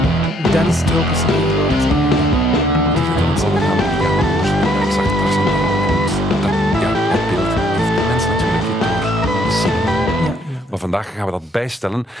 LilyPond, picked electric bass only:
\new Staff \with { instrumentName = "Picked electric bass" } { \clef bass \time 4/4 \key e \minor \tempo 4 = 144 e,,8 r8 g,,8 e,,8 e,,4 g,,4 | c,8 d,4 b,,8 d,4 e,8 e,,8 | g,,8 g,8 g,,8 g,,8 e,8 g,,8 d,4 | g,,8 g,8 g,,8 g,,8 e,8 g,,8 d,4 |
a,,8 a,8 a,,8 a,,8 g,8 a,,8 e,,4 | a,,8 a,8 a,,8 a,,8 g,8 a,,8 e,,4 | e,,8 r2. r8 | }